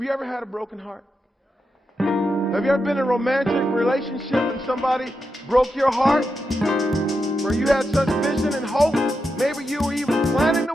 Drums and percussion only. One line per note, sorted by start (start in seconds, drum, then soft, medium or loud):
1.59 shaker soft
1.75 shaker soft
1.89 shaker medium
2.03 shaker soft
2.18 shaker soft
2.32 shaker soft
2.47 shaker medium
2.61 shaker soft
2.76 shaker soft
2.91 shaker soft
3.04 shaker medium
3.19 shaker soft
3.33 shaker soft
3.47 shaker soft
3.62 shaker medium
3.77 shaker soft
3.90 shaker medium
4.06 shaker soft
4.20 shaker medium
4.35 shaker soft
4.49 shaker medium
4.64 shaker soft
4.78 shaker medium
4.91 shaker soft
5.06 shaker medium
5.21 shaker soft
5.34 shaker medium
5.50 shaker soft
5.64 shaker medium
5.79 shaker soft
5.92 shaker medium
6.09 shaker soft
6.22 shaker medium
6.36 shaker soft
6.50 high conga medium
6.50 shaker medium
6.65 shaker soft
6.80 shaker medium
6.93 low conga medium
6.93 shaker soft
7.09 shaker medium
7.23 shaker soft
7.39 shaker medium
7.50 high conga medium
7.50 shaker soft
7.66 shaker medium
7.81 shaker soft
7.94 low conga medium
7.94 shaker medium
8.08 high conga medium
8.08 low conga medium
8.08 shaker soft
8.23 shaker medium
8.37 high conga medium
8.37 shaker soft
8.51 shaker medium
8.67 shaker soft
8.80 high conga medium
8.80 shaker medium
8.96 shaker soft
9.09 shaker medium
9.24 low conga medium
9.24 shaker soft
9.39 shaker medium
9.54 shaker soft
9.68 shaker soft
9.80 high conga medium
9.80 shaker soft
9.97 shaker medium
10.11 shaker soft
10.24 low conga medium
10.24 shaker medium
10.38 high conga loud
10.38 low conga medium
10.38 shaker soft
10.54 shaker medium